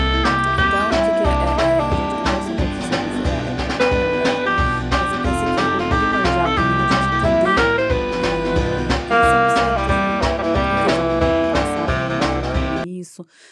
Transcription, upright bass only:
0, 0, Header, 1, 2, 480
1, 0, Start_track
1, 0, Tempo, 332410
1, 1799, Time_signature, 4, 2, 24, 8
1, 18541, End_track
2, 0, Start_track
2, 0, Title_t, "Upright bass"
2, 0, Program_c, 0, 32
2, 0, Note_on_c, 0, 36, 100
2, 341, Note_off_c, 0, 36, 0
2, 361, Note_on_c, 0, 36, 96
2, 824, Note_off_c, 0, 36, 0
2, 837, Note_on_c, 0, 40, 100
2, 1302, Note_off_c, 0, 40, 0
2, 1325, Note_on_c, 0, 43, 90
2, 1787, Note_off_c, 0, 43, 0
2, 1800, Note_on_c, 0, 36, 100
2, 2265, Note_off_c, 0, 36, 0
2, 2285, Note_on_c, 0, 36, 88
2, 2748, Note_off_c, 0, 36, 0
2, 2770, Note_on_c, 0, 40, 98
2, 3231, Note_off_c, 0, 40, 0
2, 3249, Note_on_c, 0, 43, 91
2, 3711, Note_off_c, 0, 43, 0
2, 3730, Note_on_c, 0, 31, 98
2, 4192, Note_off_c, 0, 31, 0
2, 4204, Note_on_c, 0, 31, 91
2, 4669, Note_off_c, 0, 31, 0
2, 4692, Note_on_c, 0, 35, 101
2, 5153, Note_off_c, 0, 35, 0
2, 5170, Note_on_c, 0, 38, 98
2, 5633, Note_off_c, 0, 38, 0
2, 5652, Note_on_c, 0, 31, 99
2, 6114, Note_off_c, 0, 31, 0
2, 6126, Note_on_c, 0, 31, 90
2, 6591, Note_off_c, 0, 31, 0
2, 6609, Note_on_c, 0, 35, 100
2, 7073, Note_off_c, 0, 35, 0
2, 7096, Note_on_c, 0, 28, 89
2, 7556, Note_off_c, 0, 28, 0
2, 7571, Note_on_c, 0, 29, 96
2, 8034, Note_off_c, 0, 29, 0
2, 8048, Note_on_c, 0, 29, 87
2, 8512, Note_off_c, 0, 29, 0
2, 8533, Note_on_c, 0, 33, 101
2, 8995, Note_off_c, 0, 33, 0
2, 9014, Note_on_c, 0, 36, 97
2, 9475, Note_off_c, 0, 36, 0
2, 9493, Note_on_c, 0, 36, 105
2, 9954, Note_off_c, 0, 36, 0
2, 9964, Note_on_c, 0, 36, 97
2, 10429, Note_off_c, 0, 36, 0
2, 10447, Note_on_c, 0, 40, 97
2, 10910, Note_off_c, 0, 40, 0
2, 10926, Note_on_c, 0, 33, 102
2, 11389, Note_off_c, 0, 33, 0
2, 11408, Note_on_c, 0, 31, 100
2, 11870, Note_off_c, 0, 31, 0
2, 11882, Note_on_c, 0, 31, 97
2, 12346, Note_off_c, 0, 31, 0
2, 12362, Note_on_c, 0, 35, 90
2, 12826, Note_off_c, 0, 35, 0
2, 12843, Note_on_c, 0, 38, 87
2, 13306, Note_off_c, 0, 38, 0
2, 13325, Note_on_c, 0, 36, 97
2, 13787, Note_off_c, 0, 36, 0
2, 13799, Note_on_c, 0, 36, 87
2, 14264, Note_off_c, 0, 36, 0
2, 14282, Note_on_c, 0, 40, 91
2, 14745, Note_off_c, 0, 40, 0
2, 14756, Note_on_c, 0, 43, 98
2, 15221, Note_off_c, 0, 43, 0
2, 15240, Note_on_c, 0, 36, 92
2, 15703, Note_off_c, 0, 36, 0
2, 15718, Note_on_c, 0, 36, 85
2, 16181, Note_off_c, 0, 36, 0
2, 16197, Note_on_c, 0, 40, 94
2, 16661, Note_off_c, 0, 40, 0
2, 16678, Note_on_c, 0, 43, 97
2, 17141, Note_off_c, 0, 43, 0
2, 17151, Note_on_c, 0, 36, 96
2, 17617, Note_off_c, 0, 36, 0
2, 17638, Note_on_c, 0, 36, 90
2, 18100, Note_off_c, 0, 36, 0
2, 18115, Note_on_c, 0, 40, 93
2, 18541, Note_off_c, 0, 40, 0
2, 18541, End_track
0, 0, End_of_file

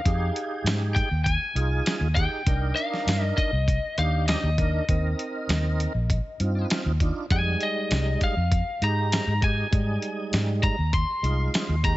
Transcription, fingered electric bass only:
0, 0, Header, 1, 2, 480
1, 0, Start_track
1, 0, Tempo, 604839
1, 40, Time_signature, 4, 2, 24, 8
1, 9498, End_track
2, 0, Start_track
2, 0, Title_t, "Fingered electric bass"
2, 0, Program_c, 0, 33
2, 42, Note_on_c, 0, 41, 91
2, 232, Note_off_c, 0, 41, 0
2, 508, Note_on_c, 0, 44, 85
2, 802, Note_off_c, 0, 44, 0
2, 882, Note_on_c, 0, 39, 79
2, 1073, Note_off_c, 0, 39, 0
2, 1231, Note_on_c, 0, 36, 86
2, 1424, Note_off_c, 0, 36, 0
2, 1592, Note_on_c, 0, 39, 84
2, 1787, Note_off_c, 0, 39, 0
2, 1956, Note_on_c, 0, 36, 89
2, 2147, Note_off_c, 0, 36, 0
2, 2435, Note_on_c, 0, 43, 96
2, 2626, Note_off_c, 0, 43, 0
2, 2797, Note_on_c, 0, 36, 96
2, 2990, Note_off_c, 0, 36, 0
2, 3158, Note_on_c, 0, 39, 98
2, 3447, Note_off_c, 0, 39, 0
2, 3519, Note_on_c, 0, 39, 99
2, 3801, Note_off_c, 0, 39, 0
2, 3879, Note_on_c, 0, 39, 79
2, 4068, Note_off_c, 0, 39, 0
2, 4355, Note_on_c, 0, 39, 94
2, 4645, Note_off_c, 0, 39, 0
2, 4718, Note_on_c, 0, 34, 75
2, 4910, Note_off_c, 0, 34, 0
2, 5078, Note_on_c, 0, 43, 77
2, 5268, Note_off_c, 0, 43, 0
2, 5443, Note_on_c, 0, 39, 82
2, 5633, Note_off_c, 0, 39, 0
2, 5796, Note_on_c, 0, 41, 80
2, 5987, Note_off_c, 0, 41, 0
2, 6277, Note_on_c, 0, 36, 84
2, 6467, Note_off_c, 0, 36, 0
2, 6641, Note_on_c, 0, 41, 88
2, 6831, Note_off_c, 0, 41, 0
2, 6996, Note_on_c, 0, 44, 93
2, 7286, Note_off_c, 0, 44, 0
2, 7357, Note_on_c, 0, 44, 94
2, 7641, Note_off_c, 0, 44, 0
2, 7718, Note_on_c, 0, 44, 90
2, 7908, Note_off_c, 0, 44, 0
2, 8199, Note_on_c, 0, 44, 78
2, 8488, Note_off_c, 0, 44, 0
2, 8559, Note_on_c, 0, 39, 76
2, 8751, Note_off_c, 0, 39, 0
2, 8912, Note_on_c, 0, 36, 91
2, 9104, Note_off_c, 0, 36, 0
2, 9276, Note_on_c, 0, 39, 82
2, 9469, Note_off_c, 0, 39, 0
2, 9498, End_track
0, 0, End_of_file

